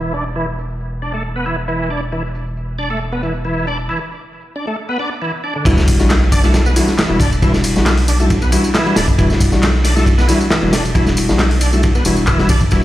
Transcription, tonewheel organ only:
Already playing: E3
0.14 D4
0.36 E3
1.02 D4
1.14 A3
1.36 B3
1.46 E3
1.68 E3
1.90 D4
2.12 E3
2.79 D4
2.90 A3
3.13 B3
3.23 E3
3.45 E3
3.67 D4
3.89 E3
4.56 D4
4.67 A3
4.89 B3
4.99 D4
5.22 E3
5.44 D4
5.55 D3
5.66 E3
6.32 D4
6.44 A3
6.66 B3
6.76 E3
6.98 E3
7.20 D4
7.43 E3
8.08 D4
8.20 A3
8.42 B3
8.52 E3
8.74 E3
8.96 D4
9.18 E3
9.84 D4
9.96 A3
10.18 B3
10.28 E3
10.50 E3
10.73 D4
10.95 E3
11.61 D4
11.73 A3
11.95 B3
12.06 E3
12.28 E3
12.50 D4
12.72 E3

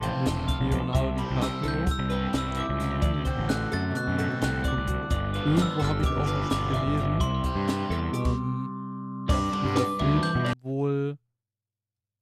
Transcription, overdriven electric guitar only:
0.03 F3 A3 C4 F4
0.27 F3 A3 C4 F4
1.19 E3 G3 C4 E4
1.43 E3 G3 C4 E4
2.11 E3 G3 C4 E4
2.34 E3 G3 C4 E4
3.27 D3 A3 C4 F#4
3.51 D3 A3 C4 F#4
4.19 D3 A3 C4 F#4
4.42 D3 A3 C4 F#4
5.35 D3 F3 B3 F4
5.57 D3 F3 B3 F4
6.27 D3 F3 B3 F4
6.51 D3 F3 B3 F4
7.45 C3 G3 C4 E4
7.68 C3 G3 C4 E4
9.53 D3 F3 B3 D4
9.99 D3 F3 B3 D4
10.46 D3 F3 B3 D4

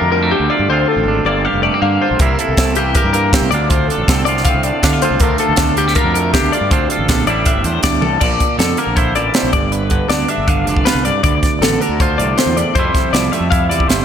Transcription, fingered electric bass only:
0.01 F2
0.40 D2
0.59 G2
0.69 D2
0.96 A1
1.06 G#1
1.25 G1
1.53 F1
1.82 G2
2.11 A#1
2.19 C2
2.49 C2
2.57 C2
3.04 G2
3.42 C2
3.51 D2
3.98 A1
4.08 C2
4.54 C2
4.83 D3
5.11 C2
5.20 D2
5.49 D2
5.57 D2
6.04 F2
6.41 D2
6.61 G2
6.71 D2
6.99 A1
7.09 A#1
7.26 A1
7.55 G1
7.64 E2
7.83 D2
8.01 C2
8.22 A#1
8.58 F2
8.87 A#1
9.15 A1
9.43 A#1
9.53 G1
10.09 D2
10.38 G1
10.67 F1
10.95 C2
11.23 D2
11.61 A1
11.89 D2
12.19 C2
12.46 E2
12.75 F2
13.13 C2
13.40 F2
13.70 E2
13.88 G1

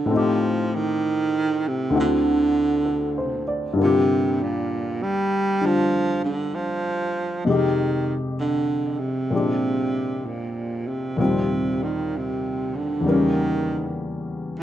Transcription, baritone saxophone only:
Already playing: D3
0.16 F3
0.76 D#3
1.68 C3
2.00 D3
3.83 C3
4.43 A#2
5.03 G3
5.66 F3
6.24 D3
6.55 F3
7.46 D#3
8.40 D3
8.99 C3
10.26 A#2
10.87 C3
11.17 B2 C3
11.83 D#3
12.17 C3
12.75 D3
13.07 D#3

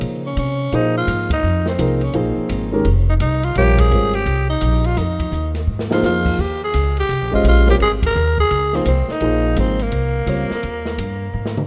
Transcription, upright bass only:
0.01 C#3
0.37 C3
0.72 A#2
1.07 G#2
1.43 F2
1.78 C2
2.14 A#1
2.37 muted upright bass stroke
2.50 G#1
2.85 F1
3.20 C2
3.56 A#1
3.91 G#1
4.26 C2
4.62 A#1
4.97 F2
5.32 D#2
5.67 G#2
6.02 F2
6.38 D#2
6.74 C#2
7.09 C2
7.21 A#1
7.33 G#1
7.44 A#1
7.80 G#1
8.15 D#2
8.51 C#2
8.86 C2
9.08 muted upright bass stroke
9.21 A#1
9.56 G#1
9.92 C2
10.27 C#2
10.50 muted upright bass stroke
10.63 D#2
10.98 G2
11.34 G#2

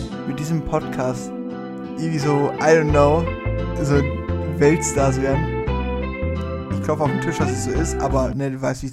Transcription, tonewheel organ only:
0.09 G3 C4 E4
0.14 B4
2.87 C4 E4 F4
2.92 G#4
2.99 A4
5.64 G3 C4 E4
5.69 G4

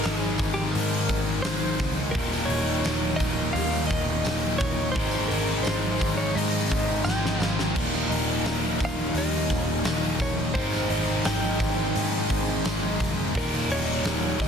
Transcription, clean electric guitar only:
0.04 G#4
0.54 G4
0.71 A#4
1.42 C5
2.11 A#4
2.45 C#5
3.16 D#5
3.53 F5
3.87 D#5
4.58 C#5
4.92 C5
5.28 A#4
5.63 C5
6.17 C#5
6.35 D#5
7.05 G5
8.85 F5
9.18 D#5
10.22 C#5
10.54 C5
11.26 G5
13.37 A#4
13.72 C#5
14.42 D#5

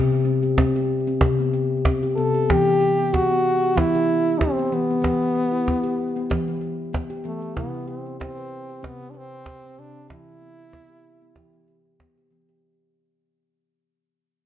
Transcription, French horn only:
2.16 A4
2.51 G4
3.14 F#4
3.78 E4
4.40 C4
4.74 B3
7.25 A3
7.56 B3
7.88 C4
8.20 C4
8.85 B3
9.10 D4
9.17 C4
9.79 D4
10.11 E4

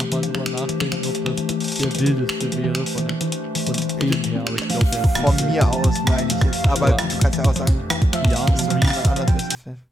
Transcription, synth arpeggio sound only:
0.12 E3
0.23 F3
0.34 F3
0.69 E3
0.80 F3
0.92 F3
1.26 E3
1.37 E3
1.49 E3
1.83 E3
1.95 E3
2.06 E3
2.41 E3
2.52 E3
2.63 E3
2.98 E3
3.09 E3
3.21 E3
3.55 E3
3.66 E3
3.78 E3
4.01 E3
4.12 E3
4.24 E3
4.35 C4
4.70 F3
5.04 E3
5.15 F3
5.27 F3
5.61 E3
5.73 F3
5.84 F3
6.18 E3
6.30 F3
6.41 F3
6.76 E3
6.87 F3
6.99 F3
7.33 E3
7.44 F3
7.56 F3
7.90 E3
8.02 F3
8.13 F3
8.47 E3
8.59 F3
8.70 F3
9.05 E3
9.16 F3
9.28 F3

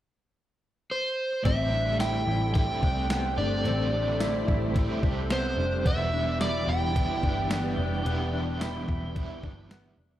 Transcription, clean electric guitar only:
1.45 C4
1.73 D4
2.00 E4
2.28 E4
2.83 D4
3.11 B3
3.38 D4
3.65 C4
3.93 D4
4.20 E4
4.48 E4
5.03 D4
5.30 B3
5.58 D4
5.85 B3
6.13 D4
6.40 E4
6.68 E4
7.23 D4
7.51 B3
7.78 D4
8.06 B3
8.33 D4
8.61 E4
8.88 E4
9.43 D4
9.71 B3
9.98 D4

